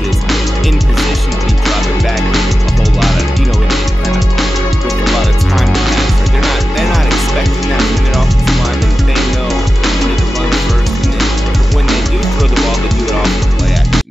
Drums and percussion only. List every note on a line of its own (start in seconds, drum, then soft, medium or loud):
0.04 cross-stick soft
0.04 shaker soft
0.13 kick loud
0.13 closed hi-hat medium
0.13 shaker medium
0.21 closed hi-hat soft
0.30 snare loud
0.30 closed hi-hat medium
0.47 open hi-hat medium
0.47 shaker medium
0.55 cross-stick soft
0.55 closed hi-hat soft
0.64 kick loud
0.64 closed hi-hat medium
0.72 closed hi-hat soft
0.81 kick loud
0.81 closed hi-hat medium
0.81 shaker medium
0.89 cross-stick soft
0.98 snare loud
0.98 closed hi-hat medium
1.15 kick medium
1.15 cross-stick soft
1.15 closed hi-hat medium
1.15 shaker medium
1.32 closed hi-hat medium
1.41 shaker soft
1.49 kick loud
1.49 closed hi-hat medium
1.49 shaker medium
1.58 closed hi-hat soft
1.66 snare loud
1.66 closed hi-hat medium
1.75 cross-stick soft
1.83 open hi-hat medium
1.83 shaker medium
1.92 cross-stick soft
2.00 kick loud
2.00 closed hi-hat medium
2.09 closed hi-hat soft
2.17 closed hi-hat medium
2.17 shaker medium
2.26 cross-stick soft
2.34 snare loud
2.34 closed hi-hat medium
2.51 kick loud
2.51 closed hi-hat medium
2.51 shaker medium
2.60 shaker soft
2.68 kick medium
2.68 closed hi-hat medium
2.77 cross-stick soft
2.77 shaker soft
2.85 kick loud
2.85 closed hi-hat medium
2.85 shaker medium
2.94 closed hi-hat soft
3.03 snare loud
3.03 closed hi-hat medium
3.20 open hi-hat medium
3.20 shaker medium
3.28 cross-stick soft
3.28 closed hi-hat soft
3.37 kick loud
3.37 closed hi-hat medium
3.45 closed hi-hat soft
3.54 kick loud
3.54 closed hi-hat medium
3.54 shaker medium
3.62 cross-stick soft
3.71 snare loud
3.71 closed hi-hat medium
3.88 kick medium
3.88 cross-stick soft
3.88 closed hi-hat medium
3.88 shaker medium
4.05 closed hi-hat loud
4.13 shaker soft
4.22 kick loud
4.22 closed hi-hat medium
4.22 shaker medium
4.30 closed hi-hat soft
4.39 snare loud
4.39 closed hi-hat loud
4.47 cross-stick soft
4.56 open hi-hat medium
4.56 shaker medium
4.64 cross-stick soft
4.73 kick loud
4.73 closed hi-hat loud
4.81 closed hi-hat soft
4.90 closed hi-hat medium
4.90 shaker medium
4.99 cross-stick soft
5.07 snare loud
5.07 closed hi-hat loud
5.16 closed hi-hat soft
5.24 kick loud
5.24 closed hi-hat medium
5.24 shaker medium
5.33 shaker soft
5.41 kick medium
5.41 closed hi-hat loud
5.50 cross-stick soft
5.50 shaker soft
5.58 kick loud
5.58 closed hi-hat medium
5.58 shaker medium
5.67 closed hi-hat soft
5.75 snare medium
5.75 closed hi-hat loud
5.87 snare medium
5.92 open hi-hat medium
5.92 shaker medium
5.98 snare loud
5.98 closed hi-hat soft
6.09 kick loud
6.09 closed hi-hat loud
6.09 ride medium
6.18 closed hi-hat soft
6.26 kick loud
6.26 closed hi-hat medium
6.26 shaker medium
6.35 cross-stick medium
6.43 snare loud
6.43 closed hi-hat loud
6.43 ride medium
6.60 kick medium
6.60 cross-stick soft
6.60 closed hi-hat medium
6.60 shaker medium
6.77 closed hi-hat loud
6.77 ride medium
6.86 shaker soft
6.95 kick loud
6.95 closed hi-hat medium
6.95 shaker medium
7.03 closed hi-hat soft
7.12 snare loud
7.12 closed hi-hat loud
7.12 ride medium
7.20 cross-stick soft
7.29 open hi-hat medium
7.29 shaker medium
7.37 cross-stick soft
7.46 kick loud
7.46 closed hi-hat medium
7.46 ride medium
7.54 closed hi-hat soft
7.63 closed hi-hat medium
7.63 shaker medium
7.71 cross-stick medium
7.80 snare loud
7.80 closed hi-hat loud
7.80 ride medium
7.97 kick loud
7.97 closed hi-hat medium
7.97 shaker medium
8.05 shaker soft
8.14 kick medium
8.14 closed hi-hat medium
8.14 ride medium
8.22 cross-stick soft
8.22 shaker soft
8.31 kick loud
8.31 closed hi-hat medium
8.31 shaker medium
8.39 closed hi-hat soft
8.48 snare loud
8.48 closed hi-hat loud
8.48 ride medium
8.65 open hi-hat medium
8.65 shaker medium
8.73 cross-stick soft
8.73 closed hi-hat soft
8.82 kick loud
8.82 closed hi-hat medium
8.82 ride medium
8.91 closed hi-hat soft
8.99 kick loud
8.99 closed hi-hat medium
8.99 shaker medium
9.08 cross-stick medium
9.16 snare loud
9.16 closed hi-hat medium
9.16 ride medium
9.33 kick medium
9.33 cross-stick soft
9.33 closed hi-hat medium
9.33 shaker medium
9.50 closed hi-hat medium
9.50 ride medium
9.59 shaker soft
9.67 kick loud
9.67 closed hi-hat medium
9.67 shaker medium
9.76 closed hi-hat soft
9.84 snare loud
9.84 closed hi-hat medium
9.84 ride medium
9.93 cross-stick soft
10.01 open hi-hat medium
10.01 shaker medium
10.10 cross-stick soft
10.18 kick loud
10.18 closed hi-hat medium
10.18 ride medium
10.27 closed hi-hat soft
10.35 closed hi-hat medium
10.35 shaker medium
10.44 cross-stick medium
10.53 snare loud
10.53 closed hi-hat medium
10.53 ride medium
10.69 kick loud
10.69 closed hi-hat medium
10.69 shaker medium
10.78 shaker soft
10.87 kick medium
10.87 closed hi-hat medium
10.87 ride medium
10.95 cross-stick soft
10.95 shaker soft
11.04 kick loud
11.04 closed hi-hat medium
11.04 shaker medium
11.12 closed hi-hat soft
11.21 snare loud
11.21 closed hi-hat medium
11.21 ride medium
11.38 open hi-hat medium
11.38 shaker medium
11.46 cross-stick soft
11.46 closed hi-hat soft
11.55 kick loud
11.55 closed hi-hat medium
11.55 ride medium
11.63 closed hi-hat soft
11.72 kick loud
11.72 closed hi-hat medium
11.72 shaker medium
11.80 cross-stick soft
11.89 snare loud
11.89 closed hi-hat medium
11.89 ride medium
12.06 kick medium
12.06 cross-stick soft
12.06 closed hi-hat medium
12.06 shaker medium
12.23 closed hi-hat medium
12.23 ride medium
12.31 shaker soft
12.40 kick loud
12.40 closed hi-hat medium
12.40 shaker medium
12.49 closed hi-hat soft
12.57 snare loud
12.57 closed hi-hat medium
12.57 ride medium
12.66 cross-stick soft
12.74 open hi-hat medium
12.74 shaker medium
12.83 cross-stick soft
12.91 kick loud
12.91 closed hi-hat medium
12.91 ride medium
13.00 closed hi-hat soft
13.08 closed hi-hat medium
13.08 shaker medium
13.17 cross-stick soft
13.25 snare loud
13.25 closed hi-hat medium
13.25 ride medium
13.42 kick loud
13.42 closed hi-hat medium
13.42 shaker medium
13.51 shaker soft
13.59 kick medium
13.59 closed hi-hat loud
13.59 ride medium
13.68 cross-stick soft
13.68 shaker soft
13.76 kick loud
13.76 closed hi-hat medium
13.76 shaker medium
13.85 closed hi-hat soft
13.93 snare loud
13.93 closed hi-hat medium
13.93 ride medium